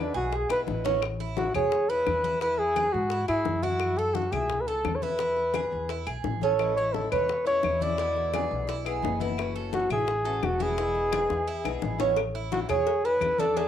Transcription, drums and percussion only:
0.32 high bongo, high conga
0.49 high bongo, high conga, claves
0.67 low bongo, high conga
0.85 low bongo, high conga
1.02 high bongo, high conga, claves
1.20 high bongo, high conga
1.37 high bongo, high conga
1.54 high conga, low conga, claves
1.72 high bongo, high conga
1.89 high bongo, high conga
2.07 high bongo, low bongo, high conga, claves
2.24 high bongo, high conga
2.41 high bongo, high conga
2.59 high bongo, high conga
2.76 high bongo, high conga, claves
3.10 high bongo
3.28 high bongo, high conga, claves
3.45 high bongo, low bongo, high conga
3.63 high bongo, high conga
3.80 high bongo, high conga, claves
3.97 high bongo, high conga
4.15 high bongo, high conga
4.33 high conga, low conga, claves
4.50 high bongo, high conga, low conga
4.67 high bongo, high conga
4.85 high bongo, low bongo, high conga, claves
5.02 high bongo, high conga
5.19 high bongo, high conga
5.37 high bongo, high conga
5.54 high bongo, high conga, claves
5.89 high bongo, high conga
6.07 high bongo, high conga, claves
6.24 high bongo, low bongo, high conga
6.41 high bongo, high conga
6.59 high bongo, high conga, claves
6.77 high bongo, high conga
6.94 high bongo, high conga
7.12 high conga, low conga, claves
7.29 high bongo, high conga
7.46 high bongo, high conga
7.63 high bongo, low bongo, high conga, claves
7.81 high bongo, high conga
7.98 high bongo, high conga
8.16 high bongo, high conga
8.33 high bongo, high conga, claves
8.69 high bongo, high conga
8.86 high bongo, high conga, claves
9.02 high bongo, low bongo, high conga
9.20 high bongo, high conga
9.38 high bongo, high conga, claves
9.56 high bongo, high conga
9.73 high bongo, high conga
9.90 high conga, low conga, claves
10.08 high bongo, high conga
10.26 high bongo, high conga
10.43 high bongo, low bongo, high conga, claves
10.60 high bongo, high conga
10.78 high bongo, high conga
10.95 high bongo, high conga
11.12 high bongo, high conga, claves
11.30 high bongo
11.48 high conga
11.65 low bongo, high conga, claves
11.82 low bongo, high conga
12.00 low bongo, high conga
12.17 cowbell, high conga, claves
12.35 high conga
12.52 cowbell, high conga
12.69 cowbell, high conga, low conga, claves
12.87 cowbell, high conga
13.04 high conga
13.21 cowbell, high conga, claves
13.38 cowbell, high conga
13.56 cowbell, high conga

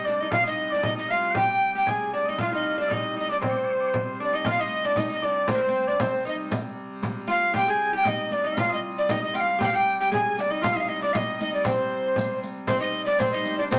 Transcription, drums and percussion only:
0.32 frame drum
0.83 frame drum
1.35 frame drum
1.87 frame drum
2.38 frame drum
2.91 frame drum
3.42 frame drum
3.94 frame drum
4.19 frame drum
4.45 riq, frame drum
4.96 riq, frame drum
5.48 riq, frame drum
6.00 riq, frame drum
6.26 riq
6.51 riq, frame drum
7.03 riq, frame drum
7.27 riq
7.53 riq, frame drum
8.05 riq, frame drum
8.30 riq
8.57 riq, frame drum
9.09 riq, frame drum
9.35 riq
9.61 riq, frame drum
10.12 riq, frame drum
10.38 riq
10.64 riq, frame drum
11.15 riq, frame drum
11.40 riq
11.65 riq, frame drum
12.16 riq, frame drum
12.43 riq
12.67 riq, frame drum
12.95 frame drum
13.20 riq, frame drum
13.45 riq
13.71 riq, frame drum

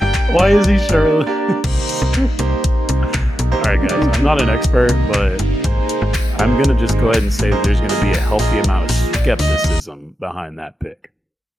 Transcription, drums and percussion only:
0.14 kick, clap, closed hi-hat
0.39 closed hi-hat
0.64 kick, closed hi-hat
0.89 closed hi-hat
1.64 kick, closed hi-hat, crash
1.89 closed hi-hat
2.14 kick, clap, closed hi-hat
2.39 closed hi-hat
2.64 kick, closed hi-hat
2.89 closed hi-hat
3.14 kick, clap, closed hi-hat
3.39 closed hi-hat
3.64 kick, closed hi-hat
3.89 closed hi-hat
4.14 kick, clap, closed hi-hat
4.39 closed hi-hat
4.64 kick, closed hi-hat
4.89 closed hi-hat
5.14 kick, clap, closed hi-hat
5.39 closed hi-hat
5.64 kick, closed hi-hat
5.89 closed hi-hat
6.14 kick, clap, closed hi-hat, tambourine
6.39 closed hi-hat
6.64 kick, closed hi-hat
6.89 closed hi-hat
7.14 kick, clap, closed hi-hat, tambourine
7.39 closed hi-hat
7.64 kick, closed hi-hat
7.89 open hi-hat
8.14 kick, clap, closed hi-hat, tambourine
8.39 open hi-hat
8.64 kick, closed hi-hat
8.89 open hi-hat
9.14 kick, clap, closed hi-hat, tambourine
9.39 open hi-hat
9.64 kick, closed hi-hat, crash

